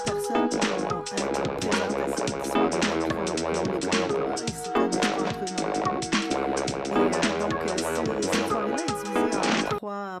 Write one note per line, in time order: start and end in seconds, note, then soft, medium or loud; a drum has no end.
0.00 2.27 B4 medium
0.00 3.02 G#5 medium
0.06 0.28 G#4 medium
0.06 kick loud
0.06 closed hi-hat medium
0.06 cabasa medium
0.24 closed hi-hat soft
0.24 cabasa soft
0.35 0.44 B3 loud
0.35 0.44 D#4 medium
0.35 0.44 E4 medium
0.35 0.44 G#4 loud
0.51 0.88 G#1 loud
0.51 cabasa medium
0.62 snare loud
0.62 closed hi-hat medium
0.62 cabasa medium
0.78 cabasa soft
0.90 1.10 G#4 medium
0.90 kick loud
1.06 closed hi-hat medium
1.06 cabasa medium
1.17 1.59 C#2 medium
1.17 closed hi-hat medium
1.17 cabasa medium
1.34 closed hi-hat soft
1.34 cabasa soft
1.45 kick loud
1.61 1.87 F#2 loud
1.61 kick medium
1.61 closed hi-hat medium
1.61 cabasa medium
1.72 2.28 B4 medium
1.72 snare loud
1.72 closed hi-hat medium
1.72 cabasa medium
1.89 2.14 C#2 loud
1.89 cabasa soft
2.17 2.26 B1 loud
2.17 cross-stick soft
2.17 cabasa medium
2.27 2.53 C#2 loud
2.27 9.78 E4 medium
2.27 kick loud
2.27 closed hi-hat medium
2.27 cabasa medium
2.44 closed hi-hat soft
2.44 cabasa soft
2.55 2.81 E2 loud
2.55 2.64 A#3 loud
2.55 2.64 C#4 medium
2.55 2.64 E4 medium
2.55 2.64 G#4 loud
2.72 cabasa medium
2.82 3.64 E2 medium
2.82 snare loud
2.82 closed hi-hat medium
2.82 cabasa medium
2.91 6.68 A#4 medium
3.00 cabasa soft
3.10 3.30 C#5 medium
3.10 kick loud
3.10 cross-stick soft
3.27 closed hi-hat medium
3.27 cabasa medium
3.37 closed hi-hat medium
3.37 cabasa medium
3.54 closed hi-hat soft
3.54 cabasa soft
3.65 3.79 C#2 loud
3.65 kick loud
3.79 4.07 F#2 loud
3.79 7.54 F#5 loud
3.79 closed hi-hat medium
3.79 cabasa medium
3.92 snare loud
3.92 closed hi-hat medium
3.92 cabasa medium
4.09 4.34 C#2 loud
4.09 4.16 G#4 medium
4.09 kick medium
4.09 cabasa soft
4.20 4.31 G#4 medium
4.37 cabasa medium
4.47 kick loud
4.47 closed hi-hat medium
4.47 cabasa medium
4.64 closed hi-hat soft
4.64 cabasa soft
4.75 4.84 A#3 loud
4.75 4.84 C#4 medium
4.75 4.84 E4 medium
4.75 4.96 F#4 medium
4.75 4.84 G#4 loud
4.92 5.29 G#1 loud
4.92 cabasa medium
5.03 snare loud
5.03 closed hi-hat medium
5.03 cabasa medium
5.19 cabasa soft
5.25 snare soft
5.30 kick loud
5.47 closed hi-hat medium
5.47 cabasa medium
5.58 5.84 G#1 loud
5.58 closed hi-hat medium
5.58 cabasa medium
5.74 closed hi-hat soft
5.74 cabasa soft
5.85 5.99 C#2 loud
5.85 6.40 F#4 medium
5.85 kick loud
6.02 kick medium
6.02 closed hi-hat medium
6.02 cabasa medium
6.13 snare loud
6.13 closed hi-hat soft
6.13 cabasa medium
6.22 closed hi-hat soft
6.30 6.66 C#2 loud
6.30 closed hi-hat medium
6.30 cabasa soft
6.57 cross-stick soft
6.57 cabasa medium
6.68 6.94 C#2 loud
6.68 kick loud
6.68 closed hi-hat medium
6.68 cabasa medium
6.85 closed hi-hat soft
6.85 cabasa soft
6.93 7.21 E2 loud
6.93 7.05 B3 loud
6.93 7.05 D#4 medium
6.93 7.05 E4 medium
6.93 7.05 G#4 loud
6.93 9.78 C#5 medium
7.13 cabasa medium
7.23 8.04 E2 loud
7.23 snare loud
7.23 closed hi-hat medium
7.23 cabasa medium
7.35 9.78 B4 medium
7.40 cabasa soft
7.51 7.71 C#5 medium
7.51 kick loud
7.59 cross-stick soft
7.68 cross-stick soft
7.68 closed hi-hat medium
7.68 cabasa medium
7.73 cross-stick soft
7.78 closed hi-hat medium
7.78 cabasa medium
7.95 closed hi-hat soft
7.95 cabasa soft
8.06 8.20 C#2 loud
8.06 kick loud
8.22 8.47 F#2 loud
8.22 9.78 G#5 medium
8.22 closed hi-hat medium
8.22 cabasa medium
8.33 snare loud
8.33 closed hi-hat medium
8.33 cabasa medium
8.50 8.75 C#2 loud
8.50 8.57 G#4 medium
8.50 kick medium
8.50 cabasa soft
8.61 8.71 G#4 medium
8.78 cabasa medium
8.88 9.08 G#4 loud
8.88 kick loud
8.88 closed hi-hat medium
8.88 cabasa medium
9.05 closed hi-hat soft
9.05 cabasa soft
9.16 9.25 B3 loud
9.16 9.25 D#4 medium
9.16 9.25 E4 medium
9.16 9.25 G#4 loud
9.32 9.69 G#1 loud
9.32 cabasa medium
9.43 snare medium
9.43 closed hi-hat medium
9.43 cabasa medium
9.46 snare medium
9.49 snare medium
9.52 snare medium
9.57 snare loud
9.57 cabasa soft
9.70 9.78 G#4 medium
9.70 kick loud
9.70 cross-stick soft